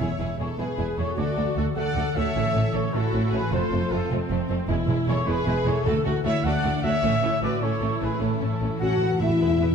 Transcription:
Already playing: C#5 E5
0.00 E1 E3 E4 G#4
0.11 G#3
0.19 E1 E2 B3 E4 G#4
0.30 B4
0.39 E1 E2 E4 G#4 A4 C#5
0.49 B4
0.58 E1 E2 E4 G#4 B4 B5
0.69 G#5
0.78 E1 E2 E4 G#4 B4
0.87 G#4
0.97 E1 E2 E4 G#4 A4 B4 C#5
1.08 B3
1.17 D2 D3 A3 F#4 A4 D5
1.27 A3
1.36 D2 A3 D4 F#4
1.46 F#4
1.56 D2 A3 F#4 A4
1.66 D5
1.75 D2 A3 F#4 A4 D5 F#5
1.85 A5
1.95 D2 A3 F#4 D5
2.05 A4
2.15 D2 A3 F#4 C#5 E5
2.25 D4
2.34 A1 A2 A3 C#4
2.45 E3
2.54 A1 A2 A3 C#4
2.64 C#4
2.73 A1 A2 A3 C#4 A4 C#5
2.83 C#4
2.93 A1 A2 A3 C#4 E4 F#4 A4 C#5
3.03 A5
3.13 A1 A2 A3 C#4 A4
3.23 C#4
3.32 A1 A2 A3 C#4 G#4 B4
3.42 E3
3.51 F1 F2 F3 A3 C4 F4 A4 C5
3.62 A3
3.71 F1 F2 A3 C4
3.81 A4
3.91 F1 F2 A3 C4 F4 A4
4.01 C5
4.10 F1 F2 A3 C4 A5
4.20 C5
4.30 F1 F2 A3 C4 A4
4.40 C4
4.49 F1 F2 A3 C4 A4
4.59 C4
4.68 E1 E2 E3 G#3 E4
4.78 G#3
4.87 E1 E2 G#3 E4
4.99 B4
5.07 E1 E2 G#3 E4 G#4 A4 C#5
5.18 E5
5.26 E1 E2 G#3 E4 G#4 B4 B5
5.38 G#5
5.46 E1 E2 G#3 E4 E5
5.57 G#4
5.65 E1 E2 G#3 E4 A4 B4 C#5
5.77 E4
5.85 D2 D3 A3 F#4 A4
5.96 D4
6.04 D2 A3 F#4
6.15 A4
6.23 D2 A3 E4 F#4 C#5 D5 E5
6.34 A4
6.43 D2 A3 D4 F#4 D5 F#5 A5
6.54 D6
6.64 D2 A3 F#4 A4
6.73 D5
6.83 D2 A3 F#4 A4 C#5 E5
6.93 A3
7.02 A1 A2 A3 C#4
7.13 E3
7.22 A1 A2 A3 C#4 E4
7.32 A4
7.42 A1 A2 A3 C#4 F#4 B4 C#5 D5
7.53 A4
7.61 A1 A2 A3 C#4 E4 A4 C#5 A5
7.72 C#6
7.81 A1 A2 A3 C#4 A4
7.92 C#5
8.01 A1 A2 A3 C#4 G#4 A4 B4
8.12 A3
8.20 A1 A2 A3 C#4 E4 A4
8.30 A2 E3
8.38 A1 A2 A3 C#4
8.42 A2 A3
8.53 A2 A4
8.60 A1 A2 A3 C#4 C#5
8.68 A2
8.72 A2 A4
8.80 A1 A2 C#4 F#4 F#5 A5
8.90 A2 C#6
8.97 A1 A2 B3
9.01 A2 A4
9.11 A2 C#5
9.20 A1 A2 A3 E4 A4 E5
9.28 A2
9.40 E2 E3 G#4 B4
9.51 G#3
9.61 B3 G#4 B4
9.70 B4

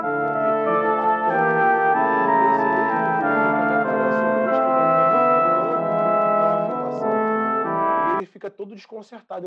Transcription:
0.03 D3 A3 A4 F5
0.35 E5
0.66 F3 D5
0.99 A5
1.30 E3 A#3 G4 G5
1.63 A#2
1.94 C#3 A3 E4 A5
2.27 A#5
2.58 E4 A5
2.90 E3 G5
3.21 D3 A3 D4 F5
3.54 F5
3.84 C3 A3 C5
4.16 B2
4.47 A2 C4 E5
4.79 E3
5.10 D3 B3
5.42 F3
5.73 E3 G#3 E5
6.05 F3
6.37 E3
6.68 D3 B3
7.00 C3 A3 A4
7.32 C3
7.64 E3 G3 E4 G4
7.96 D3

